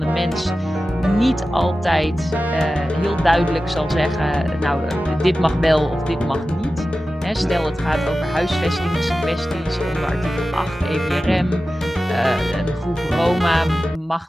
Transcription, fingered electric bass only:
0.00 0.40 D#2 loud
0.45 0.85 F#2 loud
0.88 1.55 A#1 medium
1.60 1.87 F2 loud
1.89 2.02 F2 medium
2.03 2.69 D#2 medium
2.75 3.15 D#2 medium
3.18 3.85 A#1 loud
3.90 4.17 D2 loud
4.19 4.32 D2 medium
4.33 5.00 D#2 medium
5.05 5.45 D#2 medium
5.49 6.15 A#1 loud
6.20 6.47 A#2 loud
6.49 6.62 F2 medium
6.63 7.30 D#2 medium
7.35 7.75 A#1 medium
7.78 8.45 A#1 medium
8.50 8.77 F2 medium
8.79 8.93 F2 medium
8.94 9.60 D#2 loud
9.66 10.06 A#1 loud
10.09 10.75 A#1 medium
10.80 11.07 F2 medium
11.09 11.23 F2 medium
11.23 11.90 D#2 medium
11.96 12.36 F#2 medium
12.38 13.05 A#1 medium
13.10 13.37 A#2 medium
13.39 13.53 F2 medium
13.54 13.95 D#2 medium

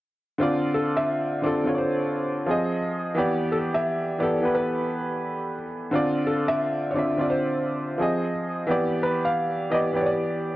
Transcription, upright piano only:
0.38 1.36 D3 medium
0.38 1.37 C4 medium
0.38 1.38 F4 medium
0.43 1.39 D5 medium
1.42 1.63 D3 medium
1.42 1.64 C4 medium
1.42 1.65 F4 medium
1.46 1.66 A4 medium
1.64 2.47 D3 medium
1.64 2.46 C4 medium
1.64 2.48 F4 medium
1.69 1.72 C#5 medium
1.75 2.52 D5 medium
2.46 3.11 F3 medium
2.46 3.12 C4 medium
2.46 3.13 G#4 medium
2.51 3.14 D#5 medium
3.15 4.12 E3 medium
3.15 4.13 B3 medium
3.15 4.14 G4 medium
3.19 4.15 D5 medium
4.18 4.39 E3 medium
4.18 4.40 B3 medium
4.18 4.41 G4 medium
4.22 4.41 A4 medium
4.41 5.63 E3 medium
4.41 5.64 B3 medium
4.41 5.65 G4 medium
4.45 5.66 B4 medium
5.91 6.89 D3 medium
5.91 6.89 C4 medium
5.91 6.90 F4 medium
5.95 6.91 D5 loud
6.94 7.15 D3 medium
6.94 7.16 C4 medium
6.94 7.17 F4 medium
6.98 7.17 E5 medium
7.16 7.99 D3 medium
7.16 7.98 C4 medium
7.16 8.00 F4 medium
7.21 8.01 D5 medium
7.98 8.63 F3 medium
7.98 8.64 C4 medium
7.98 8.65 G#4 medium
8.02 8.65 D#5 medium
8.67 9.64 E3 medium
8.67 9.65 B3 medium
8.67 9.66 G4 medium
8.71 9.67 D5 medium
9.70 9.91 E3 medium
9.70 9.92 B3 medium
9.70 9.92 G4 medium
9.74 9.93 D5 medium
9.92 10.56 E3 medium
9.92 10.56 B3 medium
9.92 10.56 G4 medium
9.96 10.56 D5 medium

